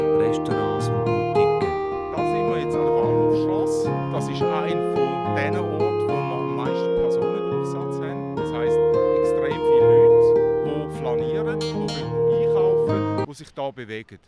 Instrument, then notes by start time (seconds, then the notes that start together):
steel-string acoustic guitar
Already playing: D#2 D#3 A#3 D#4 G4
0.25 F4
0.51 G4
0.79 A#2 F4
1.06 F4
1.35 G#4
1.62 D#2 G4
1.92 F4
2.17 D#3 F4
2.48 A#3
2.73 D#4
3.02 A#2 A#3
3.32 A#3
3.58 G4
3.85 C#3 F3 G#3 F4
4.17 G#3
4.41 F3 G#4
4.70 F4
4.96 G#4
5.24 G#2 F4
5.53 G4
5.80 G#4
6.09 C#3 F4
6.39 C#4
6.65 F3 A#4
6.97 C#4
7.22 G#4
7.51 C#3
7.81 C#4
8.09 F4
8.37 D#2 A#4
8.67 F4
8.94 D#3 C5
9.24 F4
9.51 A#4
9.80 A#2 F4
10.10 F4
10.36 G4
10.66 D#2
10.94 A#3
11.20 D#3
11.48 G#3
11.61 A#3
11.74 G#3
11.88 A#3
12.02 A#2 A#3
12.32 A#3
12.59 G4
12.87 G#2 D#4
13.18 G4